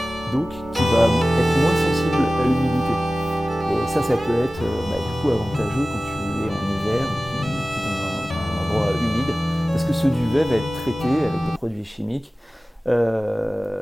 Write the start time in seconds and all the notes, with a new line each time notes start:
Already playing: D1 D2 F#3 A3 D4 F#4 A4 D5
0.74 E1 E2 E3 D4 G4 B4
1.22 A4
1.68 G3 D4 E4
2.13 G4
3.49 A4
3.61 G4
4.10 A4
4.54 E2 E3 D4 G4
4.60 B4
5.04 B2
5.51 D3
5.55 E5
6.43 G3
6.49 D5
6.91 B2
7.37 D3
7.42 E5
7.83 G3
8.30 E2 E3 A4 D5
8.74 D3
9.18 E3
9.68 C#5
10.10 D4 B4
10.55 D3
10.98 E3 G4
11.42 D4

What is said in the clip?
donc qui va être moins sensible à l'humidité. Et ça, ça peut être euh, bah, du coup avantageux quand tu es en hiver ou qui es dans un, endroit humide, parce que ce duvet va être traité avec des produits chimiques